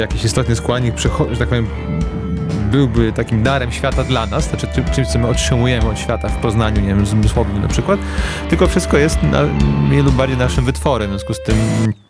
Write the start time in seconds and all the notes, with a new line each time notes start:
Already playing: C4
0.10 G1 G2, kick, floor tom
0.33 D3 A#4
0.46 floor tom
0.56 E1 G3
0.69 floor tom
0.79 A#3 D5, floor tom
0.92 A#1
1.03 D4 C5, kick, floor tom
1.28 G1 A#3 A#4
1.41 floor tom
1.53 G3
1.64 C2, mid tom
1.75 D4 A4
2.00 F1 F2, kick, floor tom
2.24 C3
2.37 floor tom
2.47 D2 F3, snare
2.60 floor tom
2.71 A3, floor tom
2.85 A1
2.96 C4, kick, floor tom
3.19 F1 A3, floor tom
3.32 floor tom
3.43 F3, snare
3.56 F1
3.68 C4
3.91 E1 E3 G3 B3 E4, kick, floor tom, crash
4.14 G3 B3 E4
4.38 E1 E3 G3 B3 E4 D5, kick, floor tom
4.62 E3 G3 B3 E4
4.75 E2, floor tom
4.86 E3 G3 B3 E4 E5, kick
5.09 D2 E3 G3 B3 E4, floor tom
5.22 mid tom
5.30 E3 G3 E5, kick
5.35 B3 E4
5.46 E1, floor tom
5.56 G3 B3 E4
5.79 C2 C3 G3 C4 D#4 G5, kick, floor tom
6.02 G3 C4 D#4 G5
6.27 C2 C3 G3 C4 D#4, kick, floor tom
6.50 C3 G3 C4 D#4
6.63 C3, floor tom
6.74 C3 G3 C4 D#4, kick
6.98 A2 C3 G3 C4 D#4, floor tom
7.11 mid tom
7.22 C3 G3 C4 D#4, kick
7.35 D2, floor tom
7.46 G3 C4 D#4
7.69 G1 G2 D3 G3 A#3 D4, kick, floor tom
7.93 G2 D3 G3 A#3 D4
8.16 G1 G2 D3 G3 A#3 D4 D5, kick, floor tom
8.40 G2 D3 G3 A#3 D4
8.53 G2, floor tom
8.62 G2 D3 G3 E5, kick
8.66 A#3 D4
8.88 E2 G2 D3 G3 A#3 D4, floor tom
9.00 mid tom
9.10 G2 D3 G3 A#3 E5, kick
9.15 D4
9.24 C2, floor tom
9.35 G2 D3 A#3 D4 G5
9.39 G3
9.57 F1 F2 C3 F3 A5, kick, floor tom
9.61 A3 C4
9.83 F2 C3 F3 A3 C4
9.97 mid tom
10.07 F1 F2 C3 F3 A3 C4, kick, snare, floor tom
10.30 F2 C3 F3 A3 C4, mid tom
10.44 F2, floor tom
10.55 kick, crash
11.00 C5
11.49 E1 E2 B2 E3 E5, kick, crash
11.75 open hi-hat